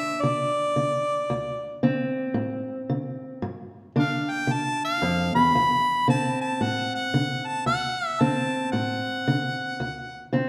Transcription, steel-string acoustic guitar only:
0.00 0.19 D3 medium
0.00 1.83 D4 medium
0.23 0.72 D3 medium
0.76 1.25 D3 medium
1.30 1.79 D2 medium
1.83 2.32 D3 medium
1.83 3.40 C4 medium
2.34 2.84 A2 medium
2.90 3.39 D3 medium
3.42 3.92 G2 medium
3.96 4.45 D3 medium
3.96 6.08 D4 medium
4.47 4.97 D3 medium
5.02 5.35 F2 medium
5.35 5.55 E2 medium
5.55 6.04 D2 medium
6.08 6.57 D3 medium
6.08 7.69 C4 medium
6.61 7.10 A2 medium
7.14 7.63 D3 medium
7.66 8.16 D2 medium
8.21 8.70 D3 medium
8.21 9.78 C4 medium
8.73 9.23 A2 medium
9.28 9.76 D3 medium
9.80 10.29 D2 medium
10.33 10.49 D3 medium
10.33 10.49 C4 medium

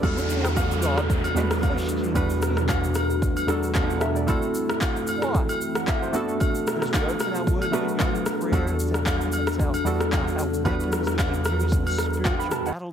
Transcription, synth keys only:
0.00 0.88 E2 medium
0.00 0.89 G3 medium
0.00 0.89 B3 medium
0.00 0.89 D4 medium
0.00 0.17 D5 medium
0.04 0.89 F#4 medium
0.04 0.90 A4 medium
1.35 2.00 E2 medium
1.35 2.00 G3 medium
1.35 2.01 B3 medium
1.35 2.01 D4 medium
1.35 2.01 F#4 medium
1.35 2.02 B4 medium
2.14 3.00 E2 medium
2.14 3.01 G3 medium
2.14 3.01 B3 medium
2.14 3.01 D4 medium
2.14 3.02 F#4 medium
2.14 3.02 B4 medium
3.47 4.13 E2 medium
3.47 4.13 G3 medium
3.47 4.13 B3 medium
3.47 4.13 D4 medium
3.47 4.14 F#4 medium
3.47 4.14 A4 medium
3.75 3.89 A5 medium
3.90 4.01 F#5 medium
4.01 4.16 E5 medium
4.16 4.42 D5 medium
4.27 5.13 A3 medium
4.27 5.13 C4 medium
4.27 5.14 E4 medium
4.27 5.14 F#4 medium
4.27 5.14 A4 medium
5.76 5.87 F#5 medium
5.88 6.02 E5 medium
6.02 6.28 C5 medium
6.13 6.99 A3 medium
6.13 6.99 B3 medium
6.13 7.00 D4 medium
6.13 7.00 F#4 medium
6.13 7.00 A4 loud
7.72 8.37 A3 medium
7.72 8.38 B3 medium
7.72 8.38 D4 medium
7.72 8.39 F#4 medium
7.72 8.39 B4 medium
8.51 9.38 E2 medium
8.51 9.38 G3 medium
8.51 9.38 B3 medium
8.51 9.39 D4 medium
8.51 9.39 F#4 medium
8.51 9.39 A4 medium
9.84 10.50 E2 medium
9.84 10.50 G3 medium
9.84 10.50 B3 medium
9.84 10.51 D4 medium
9.84 10.51 F#4 medium
9.84 10.51 A4 medium
10.64 11.50 E2 medium
10.64 11.51 G3 medium
10.64 11.51 B3 medium
10.64 11.51 D4 medium
10.64 11.51 F#4 medium
10.64 11.52 B4 medium
12.25 12.39 G5 medium
12.39 12.51 B5 medium
12.52 12.65 A5 medium
12.66 12.73 F#5 medium

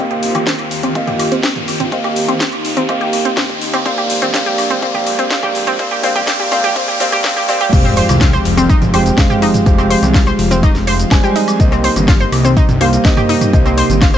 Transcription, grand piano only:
0.00 0.93 A#3 medium
0.00 0.93 G4 medium
0.00 0.93 D#5 medium
0.00 0.93 F5 medium
0.95 1.90 A#3 medium
0.95 1.90 G4 medium
0.95 1.90 D#5 medium
0.95 1.90 F5 medium
1.92 2.87 A#3 medium
1.92 2.87 G4 medium
1.92 2.87 D#5 medium
1.92 2.87 F5 medium
2.89 3.84 A#3 medium
2.89 3.84 G4 medium
2.89 3.84 D#5 medium
2.89 3.84 F5 medium
3.86 4.32 A#3 medium
3.86 4.32 G4 medium
3.86 4.32 D5 medium
3.86 4.32 F5 medium
4.34 4.81 A#3 medium
4.34 4.81 G4 medium
4.34 4.81 D5 medium
4.34 4.81 F5 medium
4.82 5.29 A#3 medium
4.82 5.29 G4 medium
4.82 5.29 D5 medium
4.82 5.29 F5 medium
5.31 5.77 A#3 medium
5.31 5.77 G4 medium
5.31 5.77 D5 medium
5.31 5.77 F5 loud
5.79 6.02 A#3 medium
5.79 6.01 G4 medium
5.79 6.02 D5 medium
5.79 6.01 F5 medium
6.03 6.26 A#3 medium
6.03 6.26 G4 medium
6.03 6.26 D5 medium
6.03 6.26 F5 medium
6.28 6.50 A#3 medium
6.28 6.50 G4 medium
6.28 6.50 D5 medium
6.28 6.50 F5 medium
6.52 6.74 A#3 medium
6.52 6.74 G4 medium
6.52 6.74 D5 medium
6.52 6.74 F5 medium
6.76 6.98 A#3 medium
6.76 6.98 G4 medium
6.76 6.98 D5 medium
6.76 6.98 F5 medium
7.00 7.22 A#3 medium
7.00 7.22 G4 medium
7.00 7.22 D5 medium
7.00 7.22 F5 loud
7.24 7.47 A#3 medium
7.24 7.47 G4 medium
7.24 7.47 D5 medium
7.49 7.71 A#3 medium
7.49 7.71 G4 medium
7.49 7.71 D5 medium
7.49 7.71 F5 loud
7.73 8.91 G#3 medium
7.73 8.91 G4 medium
7.73 8.91 C5 medium
7.73 8.91 F5 medium
8.94 9.15 G#3 medium
8.94 9.15 G4 medium
8.94 9.15 C5 medium
8.94 9.15 G5 medium
9.18 9.63 G#3 medium
9.18 9.63 G4 medium
9.18 9.63 C5 medium
9.18 9.63 F5 loud
9.66 11.09 G#3 medium
9.66 11.09 G4 medium
9.66 11.09 C5 medium
9.66 11.09 F5 loud
11.12 11.57 G3 medium
11.12 11.57 G#3 loud
11.12 11.57 C5 medium
11.12 11.57 G#5 loud
11.60 12.78 A#3 medium
11.60 12.78 G4 medium
11.60 12.78 C5 medium
11.60 12.78 D#5 loud
12.81 13.02 A#3 medium
12.81 13.02 G4 medium
12.81 13.02 C5 medium
12.81 13.02 F5 medium
13.05 13.51 A#3 medium
13.05 13.51 G4 medium
13.05 13.51 C5 medium
13.05 13.51 D#5 loud
13.53 14.18 A#3 medium
13.53 14.18 G4 medium
13.53 14.18 C5 medium
13.53 14.18 D#5 loud

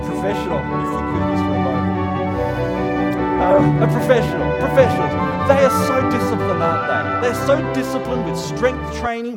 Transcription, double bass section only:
0.09 0.17 D2 soft
0.30 0.38 D2 medium
0.51 0.59 D2 medium
0.72 0.80 D2 medium
0.92 1.00 D2 medium
1.12 1.20 F#1 medium
1.33 1.41 F#1 medium
1.53 1.61 F#1 medium
1.74 1.82 F#1 medium
1.95 2.03 F#1 medium
2.15 2.23 F#1 medium
2.36 2.44 B1 medium
2.57 2.65 B1 medium
2.76 2.84 B1 medium
2.97 3.05 B1 medium
3.17 3.25 B1 medium
3.38 3.46 B1 medium
3.58 3.66 D2 medium
3.78 3.86 D2 medium
3.98 4.06 D2 medium
4.18 4.26 D2 medium
4.39 4.47 D2 medium
4.59 4.67 D2 medium
4.79 4.83 F#1 medium
4.99 5.03 F#1 medium
5.19 5.23 F#1 soft
5.40 5.44 F#1 medium
5.80 5.84 F#1 medium
6.00 6.04 G1 medium
6.21 6.25 G1 medium
6.41 6.45 G1 soft
6.62 6.66 G1 medium
7.03 7.07 G1 soft
7.23 8.01 C2 medium
8.05 8.46 E2 soft
8.47 9.07 D2 soft

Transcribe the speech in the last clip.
professional, if we could, just for a moment uh, a professional, professionals, they are so disciplined, aren't they? They're so disciplined with strength training,